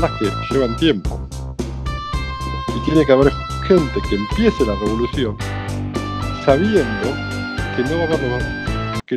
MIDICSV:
0, 0, Header, 1, 6, 480
1, 0, Start_track
1, 0, Tempo, 544959
1, 922, Time_signature, 4, 2, 24, 8
1, 7926, End_track
2, 0, Start_track
2, 0, Title_t, "Lead electric guitar"
2, 0, Program_c, 0, 29
2, 0, Note_on_c, 0, 76, 103
2, 203, Note_off_c, 0, 76, 0
2, 214, Note_on_c, 0, 76, 85
2, 654, Note_off_c, 0, 76, 0
2, 1642, Note_on_c, 0, 74, 77
2, 1863, Note_off_c, 0, 74, 0
2, 1877, Note_on_c, 0, 72, 82
2, 2843, Note_on_c, 0, 76, 92
2, 2865, Note_off_c, 0, 72, 0
2, 3326, Note_on_c, 0, 72, 77
2, 3334, Note_off_c, 0, 76, 0
2, 3551, Note_off_c, 0, 72, 0
2, 3562, Note_on_c, 0, 72, 75
2, 3782, Note_off_c, 0, 72, 0
2, 3792, Note_on_c, 0, 72, 73
2, 4480, Note_off_c, 0, 72, 0
2, 5237, Note_on_c, 0, 74, 90
2, 5467, Note_off_c, 0, 74, 0
2, 5471, Note_on_c, 0, 76, 85
2, 5722, Note_on_c, 0, 79, 105
2, 5723, Note_off_c, 0, 76, 0
2, 6192, Note_on_c, 0, 77, 91
2, 6217, Note_off_c, 0, 79, 0
2, 6670, Note_on_c, 0, 79, 87
2, 6692, Note_off_c, 0, 77, 0
2, 7138, Note_off_c, 0, 79, 0
2, 7149, Note_on_c, 0, 79, 92
2, 7627, Note_on_c, 0, 76, 93
2, 7652, Note_off_c, 0, 79, 0
2, 7866, Note_on_c, 0, 72, 82
2, 7884, Note_off_c, 0, 76, 0
2, 7926, Note_off_c, 0, 72, 0
2, 7926, End_track
3, 0, Start_track
3, 0, Title_t, "Overdriven electric guitar"
3, 0, Program_c, 1, 29
3, 4756, Note_on_c, 1, 59, 79
3, 4765, Note_on_c, 1, 62, 87
3, 4770, Note_on_c, 1, 67, 92
3, 4983, Note_off_c, 1, 59, 0
3, 4987, Note_off_c, 1, 62, 0
3, 4990, Note_off_c, 1, 67, 0
3, 5002, Note_on_c, 1, 59, 72
3, 5003, Note_on_c, 1, 62, 75
3, 5216, Note_off_c, 1, 59, 0
3, 5217, Note_off_c, 1, 62, 0
3, 5246, Note_on_c, 1, 59, 59
3, 5248, Note_on_c, 1, 62, 70
3, 5458, Note_off_c, 1, 59, 0
3, 5460, Note_off_c, 1, 62, 0
3, 5483, Note_on_c, 1, 59, 64
3, 5487, Note_on_c, 1, 62, 67
3, 5697, Note_off_c, 1, 59, 0
3, 5699, Note_off_c, 1, 62, 0
3, 5716, Note_on_c, 1, 59, 72
3, 5721, Note_on_c, 1, 62, 77
3, 5934, Note_off_c, 1, 59, 0
3, 5937, Note_off_c, 1, 62, 0
3, 5954, Note_on_c, 1, 59, 81
3, 5960, Note_on_c, 1, 62, 86
3, 5963, Note_on_c, 1, 67, 100
3, 6183, Note_off_c, 1, 59, 0
3, 6186, Note_off_c, 1, 62, 0
3, 6188, Note_off_c, 1, 67, 0
3, 6203, Note_on_c, 1, 59, 64
3, 6205, Note_on_c, 1, 62, 77
3, 6418, Note_off_c, 1, 59, 0
3, 6419, Note_off_c, 1, 62, 0
3, 6439, Note_on_c, 1, 59, 71
3, 6443, Note_on_c, 1, 62, 72
3, 6656, Note_off_c, 1, 59, 0
3, 6659, Note_off_c, 1, 62, 0
3, 6676, Note_on_c, 1, 59, 88
3, 6679, Note_on_c, 1, 62, 93
3, 6686, Note_on_c, 1, 67, 86
3, 6905, Note_off_c, 1, 59, 0
3, 6906, Note_off_c, 1, 62, 0
3, 6910, Note_off_c, 1, 67, 0
3, 6916, Note_on_c, 1, 59, 65
3, 6923, Note_on_c, 1, 62, 66
3, 7136, Note_off_c, 1, 59, 0
3, 7139, Note_off_c, 1, 62, 0
3, 7157, Note_on_c, 1, 59, 68
3, 7161, Note_on_c, 1, 62, 75
3, 7376, Note_off_c, 1, 59, 0
3, 7379, Note_off_c, 1, 62, 0
3, 7395, Note_on_c, 1, 59, 62
3, 7401, Note_on_c, 1, 62, 70
3, 7616, Note_off_c, 1, 59, 0
3, 7619, Note_off_c, 1, 62, 0
3, 7634, Note_on_c, 1, 52, 80
3, 7637, Note_on_c, 1, 57, 96
3, 7645, Note_on_c, 1, 64, 91
3, 7865, Note_off_c, 1, 52, 0
3, 7867, Note_off_c, 1, 57, 0
3, 7871, Note_off_c, 1, 64, 0
3, 7881, Note_on_c, 1, 52, 67
3, 7881, Note_on_c, 1, 57, 67
3, 7926, Note_off_c, 1, 52, 0
3, 7926, Note_off_c, 1, 57, 0
3, 7926, End_track
4, 0, Start_track
4, 0, Title_t, "Overdriven electric guitar"
4, 0, Program_c, 2, 29
4, 4757, Note_on_c, 2, 43, 68
4, 5000, Note_on_c, 2, 50, 63
4, 5242, Note_on_c, 2, 55, 64
4, 5479, Note_on_c, 2, 62, 70
4, 5721, Note_on_c, 2, 59, 65
4, 5951, Note_off_c, 2, 55, 0
4, 5960, Note_off_c, 2, 43, 0
4, 5961, Note_on_c, 2, 55, 64
4, 6186, Note_off_c, 2, 62, 0
4, 6197, Note_on_c, 2, 62, 69
4, 6202, Note_off_c, 2, 50, 0
4, 6437, Note_off_c, 2, 55, 0
4, 6447, Note_on_c, 2, 55, 62
4, 6678, Note_on_c, 2, 43, 64
4, 6916, Note_on_c, 2, 50, 65
4, 6923, Note_off_c, 2, 59, 0
4, 7145, Note_off_c, 2, 55, 0
4, 7156, Note_on_c, 2, 55, 62
4, 7384, Note_off_c, 2, 62, 0
4, 7394, Note_on_c, 2, 62, 72
4, 7639, Note_off_c, 2, 43, 0
4, 7640, Note_off_c, 2, 62, 0
4, 7641, Note_off_c, 2, 50, 0
4, 7641, Note_off_c, 2, 55, 0
4, 7642, Note_on_c, 2, 45, 69
4, 7889, Note_on_c, 2, 52, 64
4, 7926, Note_off_c, 2, 45, 0
4, 7926, Note_off_c, 2, 52, 0
4, 7926, End_track
5, 0, Start_track
5, 0, Title_t, "Picked electric bass"
5, 0, Program_c, 3, 34
5, 0, Note_on_c, 3, 33, 82
5, 128, Note_off_c, 3, 33, 0
5, 203, Note_on_c, 3, 33, 80
5, 366, Note_off_c, 3, 33, 0
5, 439, Note_on_c, 3, 35, 80
5, 764, Note_off_c, 3, 35, 0
5, 923, Note_on_c, 3, 36, 89
5, 1085, Note_off_c, 3, 36, 0
5, 1155, Note_on_c, 3, 36, 72
5, 1319, Note_off_c, 3, 36, 0
5, 1396, Note_on_c, 3, 36, 86
5, 1722, Note_off_c, 3, 36, 0
5, 1878, Note_on_c, 3, 36, 86
5, 2040, Note_off_c, 3, 36, 0
5, 2113, Note_on_c, 3, 36, 77
5, 2277, Note_off_c, 3, 36, 0
5, 2355, Note_on_c, 3, 36, 81
5, 2680, Note_off_c, 3, 36, 0
5, 2838, Note_on_c, 3, 36, 84
5, 3000, Note_off_c, 3, 36, 0
5, 3075, Note_on_c, 3, 36, 76
5, 3238, Note_off_c, 3, 36, 0
5, 3314, Note_on_c, 3, 36, 81
5, 3640, Note_off_c, 3, 36, 0
5, 3799, Note_on_c, 3, 36, 82
5, 3961, Note_off_c, 3, 36, 0
5, 4031, Note_on_c, 3, 36, 80
5, 4196, Note_off_c, 3, 36, 0
5, 4276, Note_on_c, 3, 36, 79
5, 4439, Note_off_c, 3, 36, 0
5, 4522, Note_on_c, 3, 31, 83
5, 4683, Note_off_c, 3, 31, 0
5, 4752, Note_on_c, 3, 31, 90
5, 4917, Note_off_c, 3, 31, 0
5, 4993, Note_on_c, 3, 31, 76
5, 5158, Note_off_c, 3, 31, 0
5, 5237, Note_on_c, 3, 31, 81
5, 5563, Note_off_c, 3, 31, 0
5, 5721, Note_on_c, 3, 31, 89
5, 5883, Note_off_c, 3, 31, 0
5, 5956, Note_on_c, 3, 31, 79
5, 6120, Note_off_c, 3, 31, 0
5, 6191, Note_on_c, 3, 31, 80
5, 6520, Note_off_c, 3, 31, 0
5, 6677, Note_on_c, 3, 31, 90
5, 6842, Note_off_c, 3, 31, 0
5, 6918, Note_on_c, 3, 31, 75
5, 7083, Note_off_c, 3, 31, 0
5, 7157, Note_on_c, 3, 35, 81
5, 7485, Note_off_c, 3, 35, 0
5, 7639, Note_on_c, 3, 33, 85
5, 7804, Note_off_c, 3, 33, 0
5, 7884, Note_on_c, 3, 33, 84
5, 7926, Note_off_c, 3, 33, 0
5, 7926, End_track
6, 0, Start_track
6, 0, Title_t, "Drums"
6, 211, Note_on_c, 9, 42, 62
6, 299, Note_off_c, 9, 42, 0
6, 447, Note_on_c, 9, 42, 80
6, 451, Note_on_c, 9, 38, 96
6, 535, Note_off_c, 9, 42, 0
6, 539, Note_off_c, 9, 38, 0
6, 685, Note_on_c, 9, 42, 62
6, 773, Note_off_c, 9, 42, 0
6, 924, Note_on_c, 9, 36, 97
6, 925, Note_on_c, 9, 42, 80
6, 1012, Note_off_c, 9, 36, 0
6, 1013, Note_off_c, 9, 42, 0
6, 1161, Note_on_c, 9, 42, 60
6, 1249, Note_off_c, 9, 42, 0
6, 1400, Note_on_c, 9, 42, 80
6, 1405, Note_on_c, 9, 38, 98
6, 1488, Note_off_c, 9, 42, 0
6, 1493, Note_off_c, 9, 38, 0
6, 1640, Note_on_c, 9, 36, 78
6, 1640, Note_on_c, 9, 42, 57
6, 1728, Note_off_c, 9, 36, 0
6, 1728, Note_off_c, 9, 42, 0
6, 1880, Note_on_c, 9, 36, 99
6, 1882, Note_on_c, 9, 42, 79
6, 1968, Note_off_c, 9, 36, 0
6, 1970, Note_off_c, 9, 42, 0
6, 2121, Note_on_c, 9, 42, 57
6, 2209, Note_off_c, 9, 42, 0
6, 2361, Note_on_c, 9, 42, 74
6, 2365, Note_on_c, 9, 38, 96
6, 2449, Note_off_c, 9, 42, 0
6, 2453, Note_off_c, 9, 38, 0
6, 2487, Note_on_c, 9, 38, 27
6, 2575, Note_off_c, 9, 38, 0
6, 2600, Note_on_c, 9, 42, 56
6, 2688, Note_off_c, 9, 42, 0
6, 2839, Note_on_c, 9, 36, 96
6, 2841, Note_on_c, 9, 42, 75
6, 2927, Note_off_c, 9, 36, 0
6, 2929, Note_off_c, 9, 42, 0
6, 3082, Note_on_c, 9, 42, 57
6, 3170, Note_off_c, 9, 42, 0
6, 3322, Note_on_c, 9, 42, 76
6, 3327, Note_on_c, 9, 38, 96
6, 3410, Note_off_c, 9, 42, 0
6, 3415, Note_off_c, 9, 38, 0
6, 3559, Note_on_c, 9, 36, 72
6, 3562, Note_on_c, 9, 42, 56
6, 3647, Note_off_c, 9, 36, 0
6, 3650, Note_off_c, 9, 42, 0
6, 3800, Note_on_c, 9, 36, 103
6, 3805, Note_on_c, 9, 42, 81
6, 3888, Note_off_c, 9, 36, 0
6, 3893, Note_off_c, 9, 42, 0
6, 3932, Note_on_c, 9, 38, 30
6, 4020, Note_off_c, 9, 38, 0
6, 4045, Note_on_c, 9, 42, 63
6, 4133, Note_off_c, 9, 42, 0
6, 4281, Note_on_c, 9, 42, 77
6, 4286, Note_on_c, 9, 38, 100
6, 4369, Note_off_c, 9, 42, 0
6, 4374, Note_off_c, 9, 38, 0
6, 4521, Note_on_c, 9, 36, 97
6, 4525, Note_on_c, 9, 42, 66
6, 4609, Note_off_c, 9, 36, 0
6, 4613, Note_off_c, 9, 42, 0
6, 4764, Note_on_c, 9, 42, 85
6, 4852, Note_off_c, 9, 42, 0
6, 5006, Note_on_c, 9, 42, 65
6, 5094, Note_off_c, 9, 42, 0
6, 5243, Note_on_c, 9, 42, 83
6, 5248, Note_on_c, 9, 38, 100
6, 5331, Note_off_c, 9, 42, 0
6, 5336, Note_off_c, 9, 38, 0
6, 5480, Note_on_c, 9, 36, 73
6, 5484, Note_on_c, 9, 42, 64
6, 5568, Note_off_c, 9, 36, 0
6, 5572, Note_off_c, 9, 42, 0
6, 5720, Note_on_c, 9, 36, 102
6, 5720, Note_on_c, 9, 42, 83
6, 5808, Note_off_c, 9, 36, 0
6, 5808, Note_off_c, 9, 42, 0
6, 5841, Note_on_c, 9, 38, 32
6, 5929, Note_off_c, 9, 38, 0
6, 5956, Note_on_c, 9, 42, 63
6, 6044, Note_off_c, 9, 42, 0
6, 6196, Note_on_c, 9, 42, 73
6, 6200, Note_on_c, 9, 38, 97
6, 6284, Note_off_c, 9, 42, 0
6, 6288, Note_off_c, 9, 38, 0
6, 6439, Note_on_c, 9, 42, 55
6, 6527, Note_off_c, 9, 42, 0
6, 6677, Note_on_c, 9, 42, 73
6, 6679, Note_on_c, 9, 36, 94
6, 6765, Note_off_c, 9, 42, 0
6, 6767, Note_off_c, 9, 36, 0
6, 6921, Note_on_c, 9, 42, 55
6, 7009, Note_off_c, 9, 42, 0
6, 7159, Note_on_c, 9, 42, 73
6, 7163, Note_on_c, 9, 38, 105
6, 7247, Note_off_c, 9, 42, 0
6, 7251, Note_off_c, 9, 38, 0
6, 7400, Note_on_c, 9, 42, 59
6, 7402, Note_on_c, 9, 36, 73
6, 7488, Note_off_c, 9, 42, 0
6, 7490, Note_off_c, 9, 36, 0
6, 7638, Note_on_c, 9, 42, 82
6, 7641, Note_on_c, 9, 36, 104
6, 7726, Note_off_c, 9, 42, 0
6, 7729, Note_off_c, 9, 36, 0
6, 7882, Note_on_c, 9, 42, 60
6, 7926, Note_off_c, 9, 42, 0
6, 7926, End_track
0, 0, End_of_file